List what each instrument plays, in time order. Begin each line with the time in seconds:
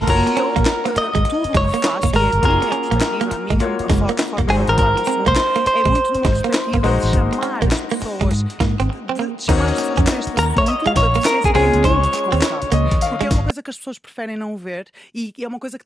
0.07 fingered electric bass F#1, grand piano A#3 F4 F#4 C#5, clean electric guitar A#4, kick, closed hi-hat, crash
0.27 muted clean electric guitar stroke, closed hi-hat
0.37 clean electric guitar C#4, closed hi-hat
0.56 fingered electric bass A#1, clean electric guitar A#3, kick, closed hi-hat
0.65 snare, clap, closed hi-hat
0.85 clean electric guitar A#3, closed hi-hat
0.96 clean electric guitar D#5, muted clean electric guitar stroke, muted fingered electric bass stroke, closed hi-hat
1.15 fingered electric bass G#1, clean electric guitar G#3, kick, closed hi-hat
1.25 muted clean electric guitar stroke, closed hi-hat
1.44 muted fingered electric bass stroke, closed hi-hat
1.54 fingered electric bass F#1, clean electric guitar G#3 C#5, kick, snare, closed hi-hat
1.74 clean electric guitar A#3, closed hi-hat
1.83 muted clean electric guitar stroke, snare, clap, closed hi-hat
2.03 fingered electric bass F#1, clean electric guitar A#3, kick, closed hi-hat
2.13 fingered electric bass G#1, clean electric guitar G#3 A#4, open hi-hat
2.32 fingered electric bass G1, closed hi-hat
2.42 fingered electric bass F#1, grand piano A#3 F4 F#4 G#4, clean electric guitar A#4, kick, closed hi-hat
2.62 muted clean electric guitar stroke, closed hi-hat
2.72 clean electric guitar C#4, closed hi-hat
2.91 fingered electric bass A#1, clean electric guitar A#3, closed hi-hat
3.01 snare, clap, closed hi-hat
3.21 clean electric guitar A#3, closed hi-hat
3.31 muted clean electric guitar stroke, muted fingered electric bass stroke, closed hi-hat
3.50 fingered electric bass G#1, clean electric guitar G#3, kick, closed hi-hat
3.60 grand piano A#3 F4 F#4 C#5, muted clean electric guitar stroke, closed hi-hat
3.79 muted fingered electric bass stroke, closed hi-hat
3.89 fingered electric bass F#1, clean electric guitar G#3, kick, snare, closed hi-hat
4.09 clean electric guitar A#3, closed hi-hat
4.18 muted clean electric guitar stroke, snare, clap, closed hi-hat
4.38 fingered electric bass F#1, clean electric guitar A#3, kick, closed hi-hat
4.47 fingered electric bass G#1, grand piano G#3 D#4 F#4 C5, clean electric guitar G#3 G#4, open hi-hat
4.67 fingered electric bass A1, clean electric guitar A#4, closed hi-hat
4.78 fingered electric bass G#1, clean electric guitar A#4, kick, closed hi-hat
4.97 muted clean electric guitar stroke, closed hi-hat
5.07 clean electric guitar C4, closed hi-hat
5.26 fingered electric bass C2, clean electric guitar A#3 C5, kick, closed hi-hat
5.36 snare, clap, closed hi-hat
5.56 clean electric guitar A#3, closed hi-hat
5.66 clean electric guitar C5, muted clean electric guitar stroke, muted fingered electric bass stroke, closed hi-hat
5.85 fingered electric bass A#1, clean electric guitar G#3, kick, closed hi-hat
5.95 muted clean electric guitar stroke, closed hi-hat
6.15 muted fingered electric bass stroke, closed hi-hat
6.25 fingered electric bass G#1, clean electric guitar G#3, kick, snare, closed hi-hat
6.44 clean electric guitar A#3, closed hi-hat
6.53 muted clean electric guitar stroke, snare, clap, closed hi-hat
6.73 fingered electric bass G#1, clean electric guitar A#3, kick, closed hi-hat
6.83 fingered electric bass A#1, grand piano G#3 D#4 F#4 C5, clean electric guitar G#3, open hi-hat
7.03 fingered electric bass A1, closed hi-hat
7.13 fingered electric bass G#1, kick, closed hi-hat
7.33 muted clean electric guitar stroke, closed hi-hat
7.43 clean electric guitar C4, closed hi-hat
7.62 fingered electric bass A#1, clean electric guitar A#3, kick, closed hi-hat
7.71 snare, clap, closed hi-hat
7.91 clean electric guitar A#3, closed hi-hat
8.02 muted clean electric guitar stroke, muted fingered electric bass stroke, open hi-hat
8.21 fingered electric bass G#1, clean electric guitar G#3, kick, closed hi-hat
8.31 fingered electric bass G#2, muted clean electric guitar stroke, closed hi-hat
8.50 closed hi-hat
8.60 fingered electric bass G#2, clean electric guitar A#3, kick, snare, closed hi-hat
8.80 fingered electric bass G#1, clean electric guitar C4, closed hi-hat
8.90 muted clean electric guitar stroke
9.09 clean electric guitar C4
9.19 clean electric guitar A#3
9.48 fingered electric bass D#2, grand piano A#3 C#4 D#4 F#4 C5, clean electric guitar D#4, kick, closed hi-hat, crash, tambourine
9.57 grand piano C#5
9.68 closed hi-hat
9.78 muted clean electric guitar stroke, clap, closed hi-hat, tambourine
9.97 fingered electric bass F2, clean electric guitar C#4, kick, closed hi-hat
10.07 snare, clap, closed hi-hat, tambourine
10.27 muted fingered electric bass stroke, closed hi-hat
10.37 fingered electric bass D#2, clean electric guitar A#3 A#4, closed hi-hat, tambourine
10.57 clean electric guitar C#5, kick, closed hi-hat
10.66 clean electric guitar D#5, closed hi-hat, tambourine
10.86 clean electric guitar G#3 F5, muted fingered electric bass stroke, closed hi-hat
10.96 fingered electric bass A#1, clean electric guitar C#5, muted clean electric guitar stroke, kick, snare, closed hi-hat, tambourine
11.15 clean electric guitar A#3, closed hi-hat
11.24 clean electric guitar A#4, snare, clap, closed hi-hat, tambourine
11.44 clean electric guitar G#4, kick, closed hi-hat
11.54 fingered electric bass C#2, grand piano G#3 C#4 F4 G#4 C#5, clean electric guitar C4 G#4, open hi-hat
11.74 fingered electric bass D2, closed hi-hat
11.84 fingered electric bass C#2, clean electric guitar C#4 C#5, kick, closed hi-hat, tambourine
12.04 closed hi-hat
12.13 muted clean electric guitar stroke, clap, closed hi-hat, tambourine
12.32 fingered electric bass D#2, clean electric guitar C4, closed hi-hat
12.41 snare, clap, closed hi-hat, tambourine
12.62 muted fingered electric bass stroke, closed hi-hat
12.71 fingered electric bass C#2, clean electric guitar A#3, grand piano D#5, closed hi-hat, tambourine
12.91 kick, closed hi-hat
13.01 grand piano F5, closed hi-hat, tambourine
13.21 clean electric guitar G#3, muted fingered electric bass stroke, closed hi-hat
13.31 fingered electric bass G#1, muted clean electric guitar stroke, kick, snare, closed hi-hat, tambourine